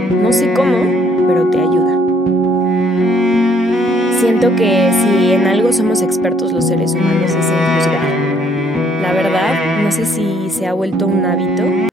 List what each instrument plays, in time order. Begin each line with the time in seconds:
Already playing: cello G3, handpan B3
0.10 handpan F#3 F#4, cello F#3
0.29 handpan A#3
0.65 handpan F#4
0.82 handpan C#4
1.18 handpan F#4
1.55 handpan C#4
1.72 handpan F#4
2.08 handpan C#4
2.26 handpan F#3 C#4
2.44 handpan F#4
2.63 cello F#3
2.80 handpan C#4
2.98 cello A#3, handpan F#4
3.34 handpan A#3
3.69 cello B3, handpan F#4
3.88 handpan C#4
4.24 handpan F#4
4.36 cello B3
4.41 handpan F#3 C#4, cello A#3
4.78 handpan F#4
5.14 handpan C#4
5.32 handpan F#4
5.69 handpan C#4
5.86 handpan F#4
6.22 handpan C#4
6.58 handpan E3 B3
6.76 handpan E4
6.96 cello G3
7.13 handpan B3
7.24 cello F#3
7.30 cello E3, handpan G4
7.67 handpan B3
8.02 cello D3, handpan G4
8.21 handpan D4
8.38 cello D3
8.58 handpan E4
8.75 cello E3, handpan E3 B3
9.11 handpan E4
9.48 handpan B3
9.66 handpan E4
10.01 handpan B3
10.20 handpan E4
10.56 handpan B3
10.93 handpan F#3 C#4
11.12 handpan F#4
11.34 cello F#3
11.48 handpan C#4
11.67 cello A#3, handpan F#4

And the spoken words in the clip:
No sé cómo, pero te ayuda. Siento que si en algo somos expertos los seres humanos es en juzgar. La verdad, no sé si se ha vuelto un hábito,